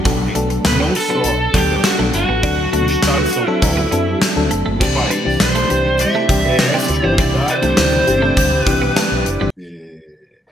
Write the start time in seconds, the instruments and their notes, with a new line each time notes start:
0.05 fretless electric bass B1, fm electric piano F#3 B3 D4 A4, clean electric guitar F#3, kick, closed hi-hat
0.35 fretless electric bass B1, fm electric piano F#3 B3 D4 A4, clean electric guitar A3, closed hi-hat
0.50 muted clean electric guitar stroke, closed hi-hat
0.65 fretless electric bass D2, lead electric guitar B4, snare, closed hi-hat
0.80 clean electric guitar B3
0.95 lead electric guitar A4, muted clean electric guitar stroke, closed hi-hat
1.09 fm electric piano F#3 B3 D4 A4, clean electric guitar B3
1.24 fretless electric bass B1, closed hi-hat
1.53 fretless electric bass D2, fm electric piano F#3 B3 D4 A4, clean electric guitar F#3, lead electric guitar G4, kick, closed hi-hat
1.84 lead electric guitar F#4, snare, closed hi-hat
1.98 fretless electric bass B1, fm electric piano F#3 B3 D4 A4, clean electric guitar A3
2.13 fretless electric bass G1, lead electric guitar F#4, muted clean electric guitar stroke, closed hi-hat
2.28 fretless electric bass A1, clean electric guitar B3
2.43 fretless electric bass D2, fm electric piano F#3 C4 D4 A4, clean electric guitar D4, kick, closed hi-hat
2.58 muted clean electric guitar stroke
2.72 fretless electric bass D2, fm electric piano F#3 C4 D4 A4, clean electric guitar A3, closed hi-hat
2.88 closed hi-hat
3.02 fretless electric bass D2, snare, closed hi-hat
3.18 clean electric guitar B3
3.33 muted clean electric guitar stroke, closed hi-hat
3.47 fm electric piano F#3 C4 D4 A4, clean electric guitar C4, lead electric guitar E4
3.62 fretless electric bass D2, muted clean electric guitar stroke, kick, closed hi-hat
3.77 clean electric guitar B3
3.91 fretless electric bass F#2, fm electric piano F#3 C4 D4 A4, clean electric guitar B3, closed hi-hat
4.21 muted clean electric guitar stroke, snare, closed hi-hat
4.36 fretless electric bass D2, fm electric piano F#3 C4 D4 A4
4.51 fretless electric bass F#1, clean electric guitar A3, closed hi-hat
4.66 fretless electric bass G1, clean electric guitar A3
4.80 fretless electric bass C2, analog synth pad C3 C4 E4 D5, fm electric piano E3 C4 D4 G4, clean electric guitar C4, lead electric guitar D5, kick, crash
4.96 muted clean electric guitar stroke
5.11 clean electric guitar B3, closed hi-hat
5.25 fretless electric bass C2, fm electric piano E3 C4 D4 G4
5.40 fretless electric bass B1, lead electric guitar C5, muted clean electric guitar stroke, snare, closed hi-hat
5.55 clean electric guitar A3, closed hi-hat
5.69 fretless electric bass C2, fm electric piano E3 C4 D4 G4, clean electric guitar B3, closed hi-hat
5.99 lead electric guitar E5, muted clean electric guitar stroke, closed hi-hat
6.15 clean electric guitar A3
6.29 fretless electric bass C2, fm electric piano E3 C4 D4 G4, clean electric guitar G3, kick, closed hi-hat
6.59 fretless electric bass C3, lead electric guitar D5, snare, closed hi-hat
6.74 clean electric guitar C4
6.88 fretless electric bass D2, muted clean electric guitar stroke, closed hi-hat
7.03 fretless electric bass G1, fm electric piano E3 C4 D4 G4, clean electric guitar B3
7.08 lead electric guitar C5
7.17 fretless electric bass C2, fm electric piano E3 C4 D4 G4, clean electric guitar C4, lead electric guitar D5, kick, closed hi-hat
7.48 lead electric guitar C5, muted clean electric guitar stroke, closed hi-hat
7.62 fretless electric bass C2, fm electric piano E3 C4 D4 G4, clean electric guitar A3, closed hi-hat
7.77 fretless electric bass D2, clean electric guitar B3, snare, closed hi-hat
7.92 muted clean electric guitar stroke
8.07 fretless electric bass G1, fm electric piano E3 C4 D4 G4, closed hi-hat
8.22 clean electric guitar A3
8.37 fretless electric bass D2, clean electric guitar G3, kick, closed hi-hat
8.61 lead electric guitar B4
8.66 fretless electric bass C2, fm electric piano E3 C4 D4 G4, muted clean electric guitar stroke, kick, closed hi-hat
8.82 clean electric guitar B3
8.97 clean electric guitar A3, snare, closed hi-hat
9.11 fretless electric bass B1
9.26 fretless electric bass F#1, muted clean electric guitar stroke, closed hi-hat
9.41 fretless electric bass G1, fm electric piano E3 C4 D4 G4, clean electric guitar G3